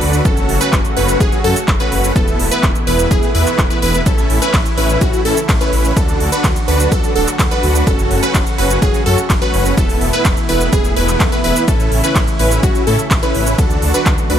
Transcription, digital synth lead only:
0.00 0.22 B4 loud
0.25 0.58 A4 medium
0.61 0.80 B4 loud
0.97 1.18 B4 loud
1.20 1.40 G#4 loud
1.44 1.56 A4 loud
1.80 2.13 B4 loud
2.16 2.49 A4 medium
2.51 2.71 B4 loud
2.87 3.08 B4 loud
3.11 3.30 G#4 loud
3.35 3.68 B4 loud
3.70 3.79 B4 medium
3.82 4.02 B4 loud
4.06 4.39 A4 medium
4.42 4.61 B4 loud
4.77 4.98 B4 loud
5.01 5.21 F#4 loud
5.25 5.37 A4 loud
5.61 5.94 B4 loud
5.97 6.29 A4 medium
6.32 6.52 B4 loud
6.68 6.89 B4 medium
6.92 7.11 A4 loud
7.16 7.28 A4 loud
7.51 7.84 B4 loud
7.87 8.20 A4 medium
8.23 8.42 B4 loud
8.58 8.79 B4 loud
8.82 9.02 G#4 loud
9.06 9.18 A4 loud
9.42 9.75 B4 loud
9.77 10.10 A4 medium
10.13 10.33 B4 loud
10.49 10.70 B4 medium
10.73 10.92 G#4 loud
10.96 11.29 B4 loud
11.32 11.41 B4 medium
11.44 11.64 B4 loud
11.68 12.01 A4 medium
12.04 12.23 B4 loud
12.39 12.60 B4 loud
12.63 12.83 F#4 loud
12.87 12.99 A4 loud
13.23 13.56 B4 loud
13.58 13.91 A4 medium
13.94 14.14 B4 loud
14.30 14.38 B4 medium

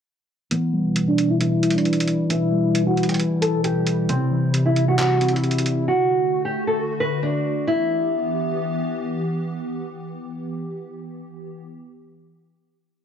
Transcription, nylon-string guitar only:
0.51 1.04 B3 loud
1.08 1.28 D4 medium
1.30 1.40 E4 medium
1.41 1.73 E4 medium
1.75 2.27 D4 medium
2.30 2.83 E4 loud
2.87 3.07 F#4 medium
3.09 3.19 G4 medium
3.42 3.62 A4 medium
3.64 4.07 G4 medium
4.09 4.62 C4 loud
4.66 4.86 E4 medium
4.88 4.97 F#4 medium
4.98 5.31 F#4 medium
5.33 5.85 E4 medium
5.88 6.41 F#4 medium
6.45 6.65 G4 medium
6.67 6.77 A4 medium
7.00 7.21 B4 medium
7.23 7.65 D4 medium
7.67 8.98 E4 medium

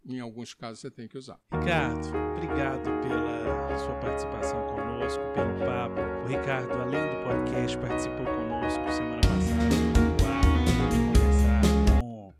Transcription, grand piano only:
1.52 3.41 D#2 medium
1.52 3.41 D#3 medium
1.52 1.75 D#4 medium
1.52 1.76 F4 medium
1.52 1.76 F#4 medium
1.52 1.76 A#4 medium
1.77 2.11 D#4 medium
1.77 2.11 F4 medium
1.77 2.12 F#4 medium
1.77 2.12 A#4 medium
2.12 2.47 D#4 medium
2.12 2.48 F4 medium
2.12 2.48 F#4 medium
2.12 2.48 G#4 medium
2.48 2.83 D#4 medium
2.48 2.84 F4 medium
2.48 2.84 F#4 medium
2.48 2.84 A#4 medium
2.85 3.08 D#4 medium
2.85 3.08 F4 medium
2.85 3.09 F#4 medium
2.85 3.09 G#4 medium
3.09 3.44 D#4 medium
3.09 3.44 F4 medium
3.09 3.44 F#4 medium
3.09 3.45 A#4 medium
3.45 5.34 C#2 medium
3.45 5.34 C#3 soft
3.45 3.67 C#4 medium
3.45 3.68 F4 medium
3.45 3.68 G#4 medium
3.45 3.69 C#5 medium
3.69 4.03 C#4 medium
3.69 4.04 F4 medium
3.69 4.04 G#4 medium
3.69 4.04 C#5 medium
4.05 4.39 C#4 medium
4.05 4.40 F4 medium
4.05 4.40 G#4 medium
4.05 4.40 D#5 medium
4.41 4.75 C#4 medium
4.41 4.76 F4 medium
4.41 4.76 G#4 medium
4.41 4.76 C#5 medium
4.77 4.99 C#4 medium
4.77 4.99 F4 medium
4.77 5.00 G#4 medium
4.77 5.01 C#5 medium
5.00 5.35 C#4 medium
5.00 5.36 F4 medium
5.00 5.36 G#4 medium
5.00 5.36 C#5 medium
5.37 7.26 F#1 medium
5.37 7.26 F#2 medium
5.37 5.59 C#4 medium
5.37 5.60 F#4 medium
5.37 5.60 A#4 medium
5.37 5.61 C#5 medium
5.61 5.95 C#4 medium
5.61 5.96 F#4 medium
5.61 5.96 A#4 medium
5.61 5.96 C#5 medium
5.97 6.31 C#4 medium
5.97 6.32 F#4 medium
5.97 6.04 A4 soft
5.97 6.32 C#5 medium
6.04 6.32 A#4 medium
6.33 6.68 C#4 medium
6.33 6.68 F#4 medium
6.33 6.68 A#4 medium
6.33 6.69 C#5 medium
6.69 6.91 C#4 medium
6.69 6.92 F#4 medium
6.69 6.92 A#4 medium
6.69 6.93 C#5 medium
6.93 7.28 C#4 medium
6.93 7.28 F#4 medium
6.93 7.28 A#4 medium
6.93 7.29 D#5 medium
7.29 9.19 B1 medium
7.29 9.18 B2 medium
7.29 7.52 D#4 medium
7.29 7.52 F#4 medium
7.29 7.53 B4 medium
7.29 7.53 C#5 medium
7.53 7.87 D#4 medium
7.53 7.88 F#4 medium
7.53 7.89 B4 medium
7.53 7.89 C#5 medium
7.89 8.23 D#4 medium
7.89 8.24 F#4 medium
7.89 8.25 B4 medium
7.89 8.25 D#5 medium
8.25 8.60 D#4 medium
8.25 8.60 F#4 medium
8.25 8.61 B4 medium
8.25 8.61 C#5 medium
8.50 8.61 G#5 medium
8.61 8.84 D#4 medium
8.61 8.85 F#4 medium
8.61 8.85 B4 medium
8.61 8.86 D#5 medium
8.61 8.73 F#5 medium
8.74 9.19 F5 medium
8.86 9.20 D#4 medium
8.86 9.21 F#4 medium
8.86 9.21 B4 medium
8.86 9.21 D#5 medium
9.22 9.91 D#3 soft
9.22 9.68 D#4 medium
9.22 9.68 F4 medium
9.22 9.69 F#4 medium
9.22 9.69 A#4 medium
9.70 9.92 D#4 medium
9.70 9.93 F4 medium
9.70 9.93 F#4 medium
9.70 9.94 G#4 medium
9.94 10.40 D#4 medium
9.94 10.40 F4 medium
9.94 10.41 F#4 medium
9.94 10.41 A#4 medium
10.42 10.77 D#4 medium
10.42 10.77 F4 medium
10.42 10.77 F#4 medium
10.42 10.78 A#4 medium
10.78 11.13 D#4 medium
10.78 11.13 F4 medium
10.78 11.14 F#4 medium
10.78 11.14 G#4 medium
11.14 11.83 C#3 medium
11.14 11.60 G#3 medium
11.14 11.61 C#4 medium
11.14 11.61 F4 medium
11.14 11.61 G#4 medium
11.62 11.84 G#3 medium
11.62 11.85 C#4 medium
11.62 11.86 F4 medium
11.62 11.86 G#4 medium
11.86 12.01 G#3 medium
11.86 12.01 C#4 medium
11.86 12.01 F4 medium
11.86 12.01 G#4 medium

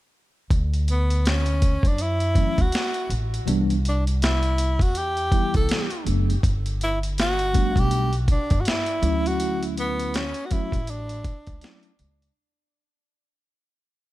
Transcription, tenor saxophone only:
0.91 1.30 B3 medium
1.28 1.88 C#4 medium
1.87 2.04 D4 medium
2.02 2.63 E4 medium
2.61 3.12 F#4 medium
3.89 4.04 D4 medium
4.23 4.84 E4 medium
4.82 4.99 F#4 medium
4.97 5.55 G4 loud
5.57 6.04 A4 medium
6.84 7.00 E4 medium
7.21 7.81 F#4 loud
7.79 8.15 G4 medium
8.31 8.62 D4 medium
8.61 8.69 F#4 medium
8.68 9.29 E4 medium
9.27 9.63 F#4 medium
9.79 10.17 B3 medium
10.16 10.47 C#4 medium
10.46 10.54 F#4 medium
10.53 10.92 E4 medium
10.90 12.00 D4 medium

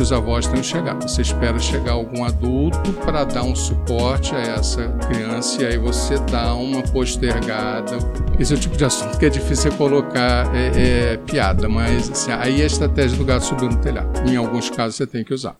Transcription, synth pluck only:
0.15 0.26 G#4 medium
0.43 0.56 B4 medium
0.72 0.84 C#5 medium
1.01 1.12 D#5 loud
1.29 1.41 G#4 medium
1.58 1.70 B4 medium
1.86 1.98 C#5 medium
2.15 2.26 D#5 medium
2.44 2.55 G#4 medium
2.72 2.84 A#4 medium
3.01 3.12 C#5 medium
3.29 3.41 D#5 loud
3.58 3.69 G#4 medium
3.87 3.99 A#4 medium
4.15 4.27 C#5 medium
4.44 4.55 D#5 loud
4.72 4.84 F#4 medium
5.01 5.13 A#4 medium
5.30 5.41 B4 medium
5.58 5.70 C#5 loud
5.87 5.98 F#4 medium
6.15 6.27 A#4 medium
6.44 6.55 B4 medium
6.72 6.84 C#5 medium
7.01 7.12 F#4 medium
7.30 7.41 F#4 loud
7.58 7.69 B4 medium
7.87 7.98 D#5 loud
8.15 8.26 F#4 medium
8.43 8.55 F#4 medium
8.72 8.83 B4 medium
9.01 9.12 D#5 medium
9.29 9.41 G#4 medium
9.58 9.69 G#4 loud
9.86 9.98 C#5 medium
10.15 10.26 D#5 loud
10.44 10.55 G#4 medium
10.72 10.84 G#4 medium
11.01 11.12 C#5 medium
11.29 11.41 D#5 medium
11.58 11.69 G#4 medium
11.86 11.98 G#4 loud
12.15 12.26 C#5 medium
12.44 12.55 D#5 loud
12.72 12.84 G#4 medium
13.00 13.12 G#4 medium
13.29 13.41 C#5 medium
13.58 13.69 D#5 medium
13.86 13.98 F#4 medium
14.15 14.26 F#4 loud
14.43 14.55 B4 medium
14.72 14.82 C#5 loud

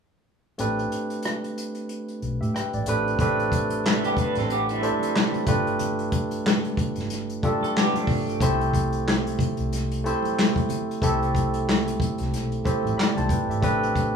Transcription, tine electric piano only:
0.58 1.75 A3 medium
0.58 1.76 C4 medium
0.58 1.76 D4 medium
0.58 1.76 G4 medium
0.58 1.76 B4 medium
2.41 2.54 G4 soft
2.41 2.53 E5 medium
2.55 2.73 B4 soft
2.55 2.72 G5 medium
2.74 3.04 D5 medium
2.87 3.16 A3 medium
2.87 3.16 C4 medium
2.87 3.16 D4 medium
2.87 3.17 G4 medium
2.87 3.17 B4 medium
3.19 4.36 A3 medium
3.19 4.37 C4 medium
3.19 4.37 D4 medium
3.19 4.37 G4 medium
3.19 4.37 B4 medium
4.82 5.46 A3 medium
4.82 5.47 C4 medium
4.82 5.46 D4 medium
4.82 5.47 G4 medium
4.82 5.48 C5 medium
5.47 6.64 A3 medium
5.47 6.64 D4 medium
5.47 6.64 F4 medium
5.47 6.65 G4 medium
5.47 6.65 B4 medium
7.43 8.31 A3 medium
7.43 8.31 D4 medium
7.43 8.31 F4 medium
7.43 8.31 G4 medium
7.43 8.32 A4 medium
8.41 9.58 A3 medium
8.41 9.58 C4 medium
8.41 9.58 E4 medium
8.41 9.59 G4 medium
8.41 9.59 C5 loud
10.04 10.92 A3 medium
10.04 10.92 C4 medium
10.04 10.92 E4 medium
10.04 10.93 G4 medium
10.04 10.93 C5 medium
11.02 12.19 A3 medium
11.02 12.19 C4 medium
11.02 12.19 E4 medium
11.02 12.20 G4 medium
11.02 12.20 A4 medium
12.65 13.52 A3 medium
12.65 13.53 C4 medium
12.65 13.53 E4 medium
12.65 12.98 G4 medium
12.65 12.98 C5 medium
12.98 13.16 D5 soft
12.98 13.15 B5 medium
13.17 13.30 C5 medium
13.17 13.29 A5 medium
13.31 13.49 B4 medium
13.31 13.49 G5 medium
13.50 13.62 G4 soft
13.50 13.80 E5 medium
13.62 14.16 A3 medium
13.62 14.16 C4 medium
13.62 14.16 D4 medium
13.62 14.16 G4 medium
13.62 14.16 B4 medium

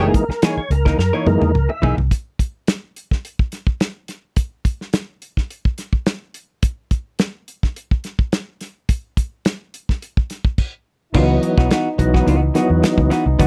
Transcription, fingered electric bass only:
0.29 muted fingered electric bass stroke medium
0.57 muted fingered electric bass stroke soft
0.70 0.93 C#2 medium
0.98 1.10 F#2 loud
1.26 1.38 F#2 loud
1.41 1.52 E2 medium
1.54 1.66 C#2 medium
1.82 1.94 B1 loud
1.97 2.08 C2 medium
11.14 11.37 C#2 loud
11.58 11.68 B1 loud
11.99 12.21 B1 loud
12.27 12.49 C#2 loud
12.70 12.81 E2 medium
12.83 muted fingered electric bass stroke soft
12.97 13.08 C#2 loud
13.26 13.37 C2 loud
13.39 13.47 C#2 loud

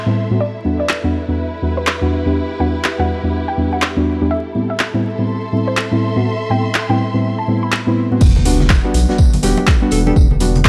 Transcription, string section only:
0.00 1.99 A4 medium
0.00 1.72 E5 medium
0.00 0.41 C6 medium
0.41 5.89 E4 medium
0.63 4.31 B4 medium
1.63 5.89 G4 medium
4.31 8.21 A4 medium
5.04 8.21 E5 medium
5.13 8.21 C6 medium

